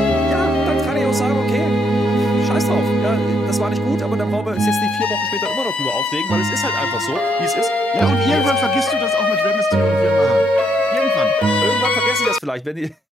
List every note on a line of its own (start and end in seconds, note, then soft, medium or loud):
0.00 0.11 C#2 soft
0.00 0.12 G#4 soft
0.00 0.56 E5 medium
0.09 0.97 D#2 soft
0.09 1.01 C#4 soft
0.09 0.96 G4 soft
0.54 1.01 D#5 soft
0.96 4.32 G#2 soft
0.96 4.37 B3 soft
0.96 4.31 G#4 soft
0.96 4.13 B4 soft
4.57 5.28 G#2 medium
4.57 5.02 G#5 medium
5.01 5.46 A#5 medium
5.45 6.10 D#5 soft
5.45 6.31 B5 medium
6.30 6.98 G#2 medium
6.30 7.17 F4 soft
6.30 7.15 A#5 medium
7.15 7.60 G#4 medium
7.15 7.81 D5 soft
7.15 8.05 F5 medium
7.58 8.01 A#4 soft
8.00 8.70 G2 medium
8.00 8.45 A#4 soft
8.00 8.91 G5 medium
8.43 8.88 C#5 soft
8.87 9.52 C#5 soft
8.87 9.73 D#5 soft
8.87 9.75 D#5 medium
9.72 10.41 G2 medium
9.72 10.57 A#4 soft
9.72 10.59 C#5 medium
10.56 11.41 C#5 medium
10.56 11.02 E5 medium
10.60 11.23 C#5 soft
11.00 11.43 D#5 medium
11.42 12.09 G#2 medium
11.42 12.26 B4 medium
11.42 11.86 B5 medium
11.85 12.26 C#6 medium
12.24 12.38 A#4 soft
12.24 12.38 B4 medium
12.24 12.38 D#6 medium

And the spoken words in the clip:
Ja, dann kann ich auch sagen, okay, scheiß drauf. Ja, das war nicht gut, aber da brauchen wir uns jetzt nicht vier Wochen später immer noch drüber aufregen, weil es ist halt einfach so, wie es ist. Ja, und, und irgendwann vergisst du das auch mit Rey Mysterio und wir Mahan. Irgendwann. Irgendwann vergesse ich das vielleicht, wenn ihr,